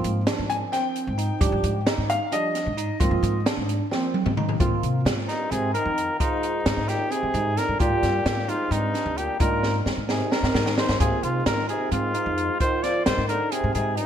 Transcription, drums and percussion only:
0.04 closed hi-hat medium
0.27 snare loud
0.27 closed hi-hat medium
0.50 closed hi-hat medium
0.73 snare soft
0.73 closed hi-hat medium
0.96 closed hi-hat medium
1.19 closed hi-hat medium
1.41 kick loud
1.41 closed hi-hat medium
1.64 closed hi-hat medium
1.87 snare loud
1.87 closed hi-hat medium
2.10 closed hi-hat medium
2.32 closed hi-hat medium
2.55 snare soft
2.55 closed hi-hat medium
2.78 closed hi-hat medium
3.00 kick loud
3.00 closed hi-hat medium
3.23 closed hi-hat medium
3.46 snare loud
3.46 closed hi-hat medium
3.69 closed hi-hat medium
3.92 snare medium
4.14 high tom medium
4.26 mid tom medium
4.37 mid tom loud
4.49 floor tom medium
4.60 kick loud
4.60 closed hi-hat medium
4.83 closed hi-hat medium
5.06 snare loud
5.06 closed hi-hat medium
5.29 snare soft
5.29 closed hi-hat medium
5.52 closed hi-hat medium
5.75 closed hi-hat medium
5.98 closed hi-hat medium
6.20 kick medium
6.20 closed hi-hat medium
6.43 closed hi-hat medium
6.66 snare loud
6.66 closed hi-hat medium
6.89 snare soft
6.89 closed hi-hat medium
7.12 closed hi-hat medium
7.34 closed hi-hat medium
7.57 snare soft
7.57 closed hi-hat medium
7.80 kick loud
7.80 closed hi-hat medium
8.03 snare soft
8.03 closed hi-hat medium
8.26 snare loud
8.26 closed hi-hat medium
8.49 closed hi-hat medium
8.72 closed hi-hat medium
8.95 snare soft
8.95 closed hi-hat medium
9.18 closed hi-hat medium
9.40 kick loud
9.40 closed hi-hat medium
9.63 snare medium
9.86 snare medium
10.09 snare medium
10.32 snare medium
10.44 snare medium
10.55 snare medium
10.66 snare medium
10.78 snare medium
10.89 snare medium
11.00 kick loud
11.00 closed hi-hat medium
11.23 closed hi-hat medium
11.46 snare loud
11.46 closed hi-hat medium
11.69 closed hi-hat medium
11.92 closed hi-hat medium
12.15 closed hi-hat medium
12.38 closed hi-hat medium
12.60 kick medium
12.60 closed hi-hat medium
12.84 snare soft
12.84 closed hi-hat medium
13.06 snare loud
13.06 closed hi-hat medium
13.29 closed hi-hat medium
13.52 closed hi-hat medium
13.75 closed hi-hat medium
13.97 closed hi-hat medium

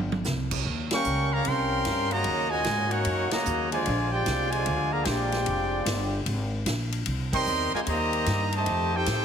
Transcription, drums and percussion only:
0.12 high tom loud
0.24 snare medium
0.24 hi-hat pedal medium
0.51 kick medium
0.51 crash loud
0.91 snare loud
0.91 ride medium
1.04 hi-hat pedal medium
1.45 ride medium
1.85 snare medium
1.85 hi-hat pedal medium
1.85 ride medium
2.11 ride medium
2.24 ride medium
2.64 snare medium
2.64 hi-hat pedal medium
2.64 ride medium
2.91 ride medium
3.05 ride medium
3.31 snare loud
3.31 ride medium
3.45 hi-hat pedal medium
3.72 ride medium
3.86 ride medium
4.26 snare medium
4.26 hi-hat pedal medium
4.26 ride medium
4.52 ride medium
4.66 ride medium
5.05 snare medium
5.05 hi-hat pedal medium
5.05 ride medium
5.32 snare soft
5.32 ride medium
5.46 ride medium
5.86 snare medium
5.86 hi-hat pedal medium
5.86 ride medium
6.26 ride medium
6.66 snare medium
6.66 hi-hat pedal medium
6.66 ride medium
6.92 ride medium
7.06 ride medium
7.33 kick loud
7.33 crash medium
7.46 hi-hat pedal medium
7.87 ride medium
8.13 ride medium
8.26 snare medium
8.26 hi-hat pedal medium
8.26 ride medium
8.52 ride medium
8.66 ride medium
9.06 snare medium
9.06 hi-hat pedal medium
9.06 ride medium

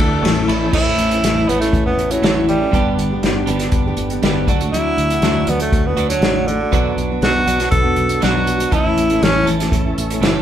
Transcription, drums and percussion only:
0.00 ride medium
0.25 snare loud
0.25 ride medium
0.49 ride medium
0.73 kick loud
0.73 crash loud
0.98 closed hi-hat medium
1.11 closed hi-hat medium
1.24 snare loud
1.24 closed hi-hat medium
1.49 closed hi-hat medium
1.62 snare soft
1.62 closed hi-hat medium
1.73 kick loud
1.73 closed hi-hat medium
1.99 closed hi-hat medium
2.11 closed hi-hat medium
2.23 snare loud
2.23 closed hi-hat medium
2.49 closed hi-hat medium
2.73 kick loud
2.73 closed hi-hat medium
2.99 closed hi-hat medium
3.23 snare loud
3.23 closed hi-hat medium
3.47 closed hi-hat medium
3.59 snare soft
3.59 closed hi-hat medium
3.72 kick loud
3.72 closed hi-hat medium
3.97 closed hi-hat medium
4.10 closed hi-hat medium
4.23 snare loud
4.23 closed hi-hat medium
4.48 kick loud
4.48 closed hi-hat medium
4.61 closed hi-hat medium
4.74 closed hi-hat medium
4.98 closed hi-hat medium
5.10 closed hi-hat medium
5.22 snare loud
5.22 closed hi-hat medium
5.47 closed hi-hat medium
5.60 closed hi-hat medium
5.73 kick loud
5.73 closed hi-hat medium
5.97 closed hi-hat medium
6.10 closed hi-hat medium
6.22 snare loud
6.22 closed hi-hat medium
6.48 closed hi-hat medium
6.73 kick loud
6.73 closed hi-hat medium
6.98 closed hi-hat medium
7.22 snare loud
7.22 closed hi-hat medium
7.47 closed hi-hat medium
7.60 snare soft
7.60 closed hi-hat medium
7.71 kick loud
7.71 closed hi-hat medium
7.96 closed hi-hat medium
8.09 closed hi-hat medium
8.22 snare loud
8.22 closed hi-hat medium
8.47 closed hi-hat medium
8.60 closed hi-hat medium
8.72 kick loud
8.72 closed hi-hat medium
8.98 closed hi-hat medium
9.10 closed hi-hat medium
9.23 snare loud
9.23 closed hi-hat medium
9.47 closed hi-hat medium
9.60 snare soft
9.60 closed hi-hat medium
9.72 kick loud
9.72 closed hi-hat medium
9.98 closed hi-hat medium
10.10 closed hi-hat medium
10.23 snare loud
10.23 closed hi-hat medium

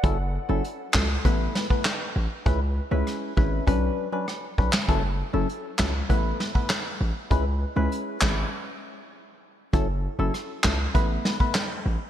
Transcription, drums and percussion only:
0.04 kick loud
0.04 closed hi-hat medium
0.64 closed hi-hat medium
0.94 kick medium
0.94 snare loud
0.94 clap loud
1.25 kick medium
1.25 closed hi-hat medium
1.55 snare medium
1.70 kick medium
1.85 cross-stick medium
1.85 snare loud
1.85 clap medium
1.85 closed hi-hat medium
2.46 kick loud
2.46 closed hi-hat medium
3.07 cross-stick medium
3.07 closed hi-hat medium
3.37 kick medium
3.67 kick loud
3.67 closed hi-hat medium
4.28 cross-stick medium
4.28 closed hi-hat medium
4.58 kick medium
4.73 snare loud
4.73 clap medium
4.89 kick loud
4.89 closed hi-hat medium
5.49 closed hi-hat medium
5.79 kick medium
5.79 snare loud
5.79 clap loud
6.10 kick medium
6.10 closed hi-hat medium
6.40 snare medium
6.55 kick medium
6.69 cross-stick medium
6.69 snare loud
6.69 clap medium
6.69 closed hi-hat medium
7.31 kick loud
7.31 closed hi-hat medium
7.92 closed hi-hat medium
8.21 kick medium
8.21 snare loud
8.21 clap loud
9.73 kick loud
9.73 closed hi-hat medium
10.34 cross-stick medium
10.34 closed hi-hat medium
10.64 kick medium
10.64 snare loud
10.64 clap medium
10.95 kick loud
10.95 closed hi-hat medium
11.25 snare medium
11.40 kick medium
11.54 cross-stick medium
11.54 snare loud
11.54 clap medium
11.54 closed hi-hat medium

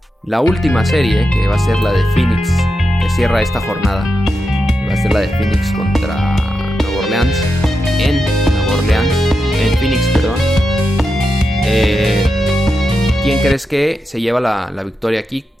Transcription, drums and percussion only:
3.85 kick medium
3.85 closed hi-hat medium
4.27 kick medium
4.27 snare medium
4.27 closed hi-hat medium
4.69 kick medium
4.69 closed hi-hat medium
5.11 kick medium
5.11 snare medium
5.11 closed hi-hat medium
5.54 kick medium
5.54 closed hi-hat medium
5.95 kick medium
5.95 snare medium
5.95 closed hi-hat medium
6.38 kick medium
6.38 closed hi-hat medium
6.80 kick medium
6.80 snare medium
6.80 closed hi-hat medium
7.22 kick medium
7.22 crash medium
7.42 open hi-hat medium
7.64 kick loud
7.64 snare medium
7.64 closed hi-hat medium
7.85 open hi-hat medium
8.05 kick loud
8.05 closed hi-hat medium
8.27 open hi-hat medium
8.47 kick medium
8.47 snare medium
8.47 closed hi-hat medium
8.69 open hi-hat medium
8.89 kick medium
8.89 closed hi-hat medium
9.10 open hi-hat medium
9.31 kick medium
9.31 snare medium
9.31 closed hi-hat medium
9.52 open hi-hat medium
9.73 kick loud
9.73 closed hi-hat medium
9.95 open hi-hat medium
10.15 kick medium
10.15 snare medium
10.15 closed hi-hat medium
10.36 open hi-hat medium
10.57 kick medium
10.57 closed hi-hat medium
10.78 open hi-hat medium
11.00 kick medium
11.00 snare loud
11.00 closed hi-hat medium
11.20 open hi-hat medium
11.41 kick medium
11.41 closed hi-hat medium
11.63 open hi-hat medium
11.83 kick medium
11.83 snare medium
11.83 closed hi-hat medium
12.04 open hi-hat medium
12.25 kick medium
12.25 closed hi-hat medium
12.46 open hi-hat medium
12.67 kick loud
12.67 snare loud
12.67 closed hi-hat medium
12.89 open hi-hat medium
13.09 kick loud
13.09 closed hi-hat medium
13.31 open hi-hat medium

